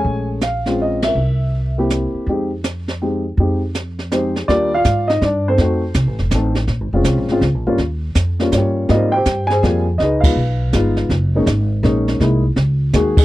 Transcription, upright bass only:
X:1
M:3/4
L:1/8
Q:"Swing" 1/4=163
K:Fm
V:1 name="Upright bass" clef=bass
B,,,6 | C,,4- C,, z | F,,6 | F,,6 |
E,,2 A,,2 G,,2 | F,,2 (3C,, =A,,, F,,, A,,,2 | (3B,,, A,,, F,,, (3C,, B,,, A,,, (3D,, B,,, A,,, | E,,2 F,,2 G,,2 |
A,,2 G,,2 F,,2 | D,,2 _C,,2 G,,,2 | _G,,,2 A,,,2 B,,,2 | C,,2 D,,2 ^D,,2 |]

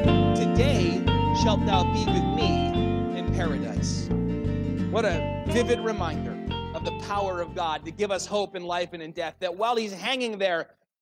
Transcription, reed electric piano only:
X:1
M:4/4
L:1/8
Q:"Swing 16ths" 1/4=89
K:Gm
V:1 name="Reed electric piano"
z8 | z8 | z8 | z6 g f |]
V:2 name="Reed electric piano"
[F,B,CA]3 z [F,B,Ca]3 z | [F,B,CA]3 z [F,B,CA]3 z | [F,A,EG]3 z [F,A,EG]3 z | [F,A,EG]3 z [F,A,EG]3 z |]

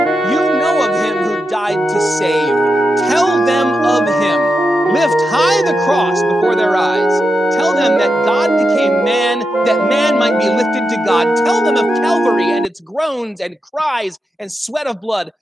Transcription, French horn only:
X:1
M:6/8
L:1/8
Q:3/8=76
K:Ebm
V:1 name="French horn" clef=bass
E3 E F G | E,3 C,3 | B,,3 =D,3 | E,3 F,3 |
G,6 | A,4- A, z | =A,6 | B,6 |]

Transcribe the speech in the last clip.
You know of him who died to save. Tell them of him. Lift high the cross before their eyes. Tell them that God became man, that man might be lifted to God. Tell them of Calvary and its groans and cries and sweat of blood.